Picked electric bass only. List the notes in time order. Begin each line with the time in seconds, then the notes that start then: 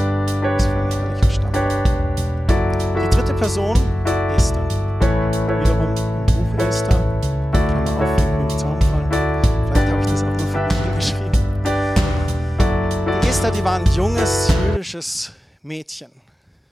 Already playing: G1
0.59 G1
1.23 G1
1.85 E1
2.18 E1
2.49 F#1
3.12 F#1
3.75 F#1
4.38 E1
4.70 G1
5.02 A1
5.65 A1
6.28 A1
6.91 A1
7.23 C#2
7.55 D2
8.18 D2
8.81 D2
9.44 A1
9.75 G1
10.07 G1
10.71 G1
11.33 G1
11.96 E1
12.28 E1
12.59 F#1
13.23 F#1
13.86 F#1
14.49 E1